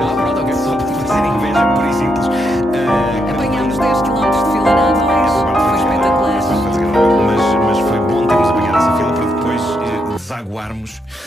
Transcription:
grand piano
Already playing: A#1 C4 D4 G4 A#4 D#5 G5 A#5
0.17 D4 D5 G5 A#5 D6
0.42 C4
0.66 G4
0.87 D4
1.09 C#2 D#5 G#5 C6 D#6
1.34 D#4
1.55 C4 F5 A#5 C#6 F6
1.79 F4
2.01 D#4
2.23 C4
2.46 F4
2.68 D#4
2.87 G#1 D5 G5 A#5 D6
3.13 D#4
3.36 C4
3.59 G4
3.79 D#4 C5 F5 G#5 C6
4.03 C4
4.22 G4 D5 G5 A#5 D6
4.45 D#4
4.65 D#2 C5 F5 G#5 C6
4.88 D#4
5.08 C4 D5 G5 A#5 D6
5.35 G4
5.55 D#4 D#5 G#5 C6 D#6
5.80 C4
6.01 G4 C5 F5 G#5 C6
6.26 D#4
6.49 C#2
6.74 F4
6.94 C4 A#4 D#5 G5 A#5
7.18 G#4
7.37 F4 C#5 G5 A#5 C#6
7.62 C4
7.86 G#4
8.09 F4
8.29 E2 D#5 G#5 B5 D#6
8.54 D#4
8.73 B3 E5 A#5 C#6 E6
9.00 G#4
9.22 D#4
9.45 B3
9.69 G#4
9.92 D#4

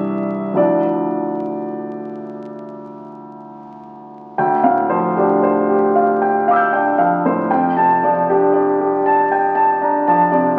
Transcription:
grand piano
Already playing: C2 E3 D4 E4 G4 E5
0.54 D2 F3 D4 E4 D5
4.38 D2 G5
4.64 A2 F5
4.90 F3 C5
5.17 D4 G4
5.43 C5
5.70 G4
5.95 F5
6.22 G5
6.48 F5 D6
6.53 E6 G6
6.72 D4 G5
6.98 F3 F5
7.26 A2 C5
7.51 F2 G5
7.76 C3 A5
8.04 F3 D5
8.30 D4 G4
8.53 D5
8.80 G4
9.06 A5
9.31 G5
9.55 A5
9.82 D4 A#5
10.07 F3 A5
10.32 C3 D5

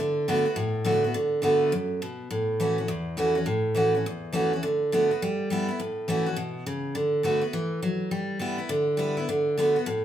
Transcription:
steel-string acoustic guitar
0.00 D3
0.28 D3 A3 B3 F#4
0.45 B3 F#4
0.56 A2
0.85 D3 A3 B3 F#4
1.04 B3 F#4
1.14 D3
1.42 D3 A3 B3 F#4
1.72 F#2
2.02 B2
2.31 A2
2.60 E3 A3 C#4 F#4
2.78 C#4 F#4
2.88 E2
3.17 E3 A3 C#4 F#4
3.35 C#4 F#4
3.46 A2
3.75 E3 A3 C#4 F#4
3.94 C#4 F#4
4.33 E3 A3 C#4 F#4
4.56 C#4
4.63 D3
4.92 D3 A3 B3 F#4
5.11 B3 F#4
5.22 G3
5.50 G3 B3 E4
5.68 B3 E4
5.80 A2
6.08 E3 A3 C#4 F#4
6.26 C#4 F#4
6.36 B2
6.66 C#3
6.95 D3
7.23 D3 A3 B3 F#4
7.41 B3 F#4
7.53 E3
7.82 F#3
8.11 G3
8.39 G3 B3 E4
8.58 B3 E4
8.69 D3
8.97 G3 B3 E4
9.17 B3 E4
9.29 D3
9.57 D3 A3 B3 F#4
9.76 B3 F#4
9.86 A2

